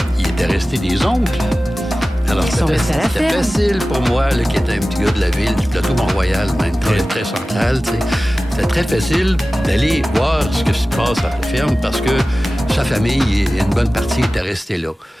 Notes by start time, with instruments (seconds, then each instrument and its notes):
Already playing: analog synth bass A#1, analog synth pad F3 C4 F4
0.00 shaker
0.24 synth pluck C4, finger snap, open hi-hat, darbuka tek, high conga, shaker
0.38 synth pluck A#3, closed hi-hat, darbuka ka, low conga, shaker
0.49 synth stab G#3 C4 F4 A#4, synth pluck F4, kick, closed hi-hat, darbuka tek, shaker
0.63 synth pluck A#3, closed hi-hat, low conga
0.76 open hi-hat, high conga, shaker
0.89 synth pluck C4, closed hi-hat, shaker
1.01 kick, clap, closed hi-hat, high conga, shaker
1.15 closed hi-hat
1.26 synth pluck C4, pan flute C5, finger snap, open hi-hat, high conga, low conga, shaker
1.40 synth pluck G#3, pan flute C5, closed hi-hat, mid tom, darbuka ka, shaker
1.51 synth pluck A#3, kick, closed hi-hat, shaker
1.65 analog synth bass A#1, synth pluck A#3, closed hi-hat, mid tom
1.77 synth stab G#3 C4 F4 C5, synth pluck F4, open hi-hat, high conga, shaker
1.91 synth pluck A#3, closed hi-hat, darbuka ka, darbuka tek, shaker
2.02 kick, clap, closed hi-hat, shaker
2.28 synth pluck C4, open hi-hat, high conga, darbuka tek, shaker
2.41 synth pluck A#3, pan flute A#4, closed hi-hat, darbuka ka, low conga, shaker
2.53 synth pluck F4, pan flute A#4, kick, closed hi-hat, mid tom, darbuka tek, shaker
2.67 synth pluck A#3, closed hi-hat
2.78 analog synth bass A#1, clap, mid tom, open hi-hat, high conga, darbuka tek, shaker
2.93 synth pluck C4, closed hi-hat, darbuka ka, shaker
3.04 analog synth bass A#1, kick, clap, closed hi-hat, shaker
3.18 closed hi-hat, darbuka ka
3.30 synth pluck C4, finger snap, open hi-hat, shaker
3.43 synth pluck G#3, closed hi-hat, shaker
3.55 analog synth bass A#1, synth pluck A#3, analog synth pad D#4, kick, closed hi-hat, shaker
3.69 synth pluck A#3, closed hi-hat
3.80 synth stab G#3 C4 F4 C5, synth pluck F4, clap, open hi-hat, shaker
3.94 synth pluck A#3, closed hi-hat, darbuka ka, darbuka tek, shaker
4.06 kick, clap, closed hi-hat, shaker
4.31 synth pluck C4, open hi-hat, high conga, darbuka tek, shaker
4.45 synth pluck A#3, closed hi-hat, darbuka ka, low conga, shaker
4.56 synth stab G#3 C4 F4 A#4, synth pluck F4, kick, closed hi-hat, darbuka tek, shaker
4.70 synth pluck A#3, closed hi-hat, low conga
4.82 open hi-hat, high conga, shaker
4.96 synth pluck C4, closed hi-hat, shaker
5.07 kick, clap, closed hi-hat, high conga, shaker
5.21 closed hi-hat
5.33 synth pluck C4, finger snap, open hi-hat, high conga, low conga, shaker
5.47 synth pluck G#3, closed hi-hat, mid tom, darbuka ka, shaker
5.58 synth pluck A#3, kick, closed hi-hat, shaker
5.72 analog synth bass A#1, synth pluck A#3, closed hi-hat, mid tom
5.83 synth stab G#3 C4 F4 C5, synth pluck F4, clap, open hi-hat, high conga, shaker
5.97 synth pluck A#3, closed hi-hat, darbuka ka, darbuka tek, low conga, shaker
6.09 kick, clap, closed hi-hat, shaker
6.23 closed hi-hat
6.34 synth pluck C4, finger snap, open hi-hat, high conga, darbuka tek, shaker
6.48 synth pluck A#3, closed hi-hat, darbuka ka, low conga, shaker
6.59 synth pluck F4, kick, closed hi-hat, mid tom, swell, darbuka tek, shaker
6.74 synth pluck A#3, closed hi-hat
6.85 analog synth bass A#1, clap, mid tom, open hi-hat, high conga, darbuka tek, shaker
6.99 synth pluck C4, closed hi-hat, darbuka ka, shaker
7.10 clap, closed hi-hat, high tom, shaker
7.24 closed hi-hat, high tom, darbuka ka
7.36 synth pluck C4, finger snap, open hi-hat, shaker
7.50 synth pluck G#3, closed hi-hat, mid tom, shaker
7.61 analog synth bass A#1, analog synth pad G#3 A#3 C#4, synth pluck A#3, kick, closed hi-hat, shaker
7.75 synth pluck A#3, closed hi-hat
7.87 synth stab A#3 F4 G#4 C#5, synth pluck F4, clap, open hi-hat, shaker
8.01 synth pluck A#3, closed hi-hat, darbuka ka, darbuka tek, shaker
8.12 kick, clap, closed hi-hat, shaker
8.37 synth pluck C#4, finger snap, open hi-hat, darbuka tek, high conga, shaker
8.51 synth pluck A#3, closed hi-hat, darbuka ka, low conga, shaker
8.63 synth stab A#3 F4 G#4 C5, synth pluck F4, kick, closed hi-hat, darbuka tek, shaker
8.77 synth pluck A#3, closed hi-hat, low conga
8.88 open hi-hat, high conga, shaker
9.02 synth pluck C#4, closed hi-hat, shaker
9.14 kick, clap, closed hi-hat, high conga, shaker
9.28 closed hi-hat
9.39 synth pluck C#4, pan flute C#5, finger snap, open hi-hat, high conga, low conga, shaker
9.53 synth pluck G#3, pan flute C#5, closed hi-hat, mid tom, darbuka ka, shaker
9.65 synth pluck A#3, kick, closed hi-hat, shaker
9.78 analog synth bass C#2, synth pluck A#3, closed hi-hat, mid tom
9.90 synth stab A#3 F4 G#4 C#5, synth pluck F4, open hi-hat, high conga, shaker
10.04 synth pluck A#3, closed hi-hat, darbuka ka, darbuka tek, shaker
10.15 kick, clap, closed hi-hat, shaker
10.40 synth pluck C#4, open hi-hat, darbuka tek, high conga, shaker
10.54 synth pluck A#3, pan flute A#4, closed hi-hat, darbuka ka, low conga, shaker
10.66 synth pluck F4, pan flute A#4, kick, closed hi-hat, mid tom, darbuka tek, shaker
10.80 synth pluck A#3, closed hi-hat
10.91 analog synth bass A#1, pan flute C#5, clap, mid tom, open hi-hat, high conga, darbuka tek, shaker
11.06 synth pluck C#4, closed hi-hat, darbuka ka, shaker
11.17 analog synth bass A#1, pan flute F5, kick, clap, closed hi-hat, shaker
11.31 closed hi-hat, darbuka ka
11.42 synth pluck C#4, pan flute D#5, finger snap, open hi-hat, shaker
11.57 synth pluck G#3, closed hi-hat, shaker
11.68 analog synth bass A#1, synth pluck A#3, kick, closed hi-hat, shaker
11.82 synth pluck A#3, closed hi-hat
11.93 synth stab A#3 F4 G#4 C#5, synth pluck F4, clap, open hi-hat, shaker
12.07 synth pluck A#3, closed hi-hat, darbuka ka, darbuka tek, shaker
12.19 kick, clap, closed hi-hat, shaker
12.44 synth pluck C#4, finger snap, open hi-hat, darbuka tek, high conga, shaker
12.58 synth pluck A#3, closed hi-hat, darbuka ka, low conga, shaker
12.69 synth stab A#3 F4 G#4 C5, synth pluck F4, kick, closed hi-hat, darbuka tek, shaker
12.83 synth pluck A#3, closed hi-hat, low conga
12.95 open hi-hat, high conga, shaker
13.09 synth pluck C#4, closed hi-hat, shaker
13.20 kick, clap, closed hi-hat, high conga, shaker
13.35 closed hi-hat
13.46 synth pluck C#4, finger snap, open hi-hat, high conga, low conga, shaker
13.60 synth pluck G#3, closed hi-hat, mid tom, darbuka ka, shaker
13.71 synth pluck A#3, kick, closed hi-hat, shaker
13.85 analog synth bass C#2, synth pluck A#3, closed hi-hat, mid tom
13.97 synth stab A#3 F4 G#4 C#5, synth pluck F4, open hi-hat, high conga, shaker
14.10 synth pluck A#3, closed hi-hat, darbuka ka, darbuka tek, shaker
14.22 kick, clap, closed hi-hat, shaker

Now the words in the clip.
il était resté des oncles. Alors, Qui c'était facile pour moi, là, qui était un petit gars de la ville, du plateau Mont-Royal, même très, très central, tu sais. C'était très facile d'aller voir ce que se passe à la ferme parce que sa famille, et une bonne partie était restée là.